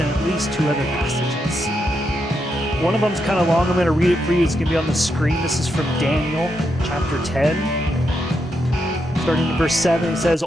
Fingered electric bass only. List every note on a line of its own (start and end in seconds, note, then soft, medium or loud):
0.16 0.29 C#2 medium
0.37 0.51 C#2 medium
0.59 0.72 C#3 medium
0.80 0.94 C#2 medium
1.01 1.29 B2 loud
1.44 1.58 C#2 medium
1.66 1.80 G#2 loud
1.87 2.01 C#2 medium
2.08 2.22 C#2 medium
2.31 2.44 C#3 medium
2.51 2.65 C#2 medium
2.73 3.00 B2 medium
3.15 3.29 C#2 medium
3.37 3.51 F#2 medium
3.59 3.79 E1 medium
3.80 4.00 E1 medium
4.02 4.42 D2 medium
4.45 4.65 E1 medium
4.66 4.86 E1 loud
4.87 5.07 E1 medium
5.09 5.29 E1 medium
5.32 5.51 F#1 medium
5.52 5.72 E1 medium
5.73 6.13 E1 loud
6.16 6.56 A1 medium
6.59 6.79 E1 medium
6.81 7.00 E1 loud
7.02 7.22 E1 medium
7.24 7.43 E1 medium
7.45 7.84 D2 medium
7.87 8.07 E1 medium
8.09 8.29 E1 loud
8.29 8.50 E1 medium
8.51 8.71 E1 medium
8.73 8.93 F#1 medium
8.94 9.14 E1 medium
9.15 9.55 E1 medium
9.58 10.19 A1 loud
10.23 10.34 C#2 medium